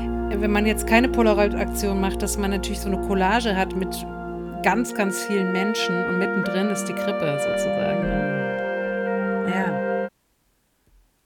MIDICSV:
0, 0, Header, 1, 5, 480
1, 0, Start_track
1, 0, Tempo, 500000
1, 9686, End_track
2, 0, Start_track
2, 0, Title_t, "Clarinet"
2, 0, Program_c, 0, 71
2, 4689, Note_on_c, 0, 70, 98
2, 6187, Note_on_c, 0, 74, 101
2, 6202, Note_off_c, 0, 70, 0
2, 6693, Note_off_c, 0, 74, 0
2, 6698, Note_on_c, 0, 74, 107
2, 7703, Note_on_c, 0, 72, 103
2, 7717, Note_off_c, 0, 74, 0
2, 8711, Note_on_c, 0, 70, 89
2, 8726, Note_off_c, 0, 72, 0
2, 9208, Note_on_c, 0, 72, 97
2, 9223, Note_off_c, 0, 70, 0
2, 9686, Note_off_c, 0, 72, 0
2, 9686, End_track
3, 0, Start_track
3, 0, Title_t, "Ambient pad"
3, 0, Program_c, 1, 92
3, 0, Note_on_c, 1, 58, 84
3, 0, Note_on_c, 1, 65, 77
3, 0, Note_on_c, 1, 68, 63
3, 0, Note_on_c, 1, 77, 81
3, 4678, Note_on_c, 1, 55, 83
3, 4696, Note_off_c, 1, 68, 0
3, 5586, Note_on_c, 1, 67, 95
3, 6254, Note_on_c, 1, 70, 94
3, 6895, Note_off_c, 1, 58, 0
3, 8342, Note_off_c, 1, 65, 0
3, 9686, Note_off_c, 1, 55, 0
3, 9686, Note_off_c, 1, 67, 0
3, 9686, Note_off_c, 1, 70, 0
3, 9686, Note_off_c, 1, 77, 0
3, 9686, End_track
4, 0, Start_track
4, 0, Title_t, "Harmonium"
4, 0, Program_c, 2, 20
4, 0, Note_on_c, 2, 53, 61
4, 4683, Note_off_c, 2, 53, 0
4, 4697, Note_on_c, 2, 53, 71
4, 9686, Note_off_c, 2, 53, 0
4, 9686, End_track
5, 0, Start_track
5, 0, Title_t, "Sub bass"
5, 0, Program_c, 3, 38
5, 0, Note_on_c, 3, 34, 77
5, 4632, Note_off_c, 3, 34, 0
5, 9686, End_track
0, 0, End_of_file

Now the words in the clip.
wenn man jetzt keine Polaroid-Aktion macht, dass man natürlich so eine Collage hat mit ganz, ganz vielen Menschen und mittendrin ist die Krippe sozusagen. Ne? Mm. Ja.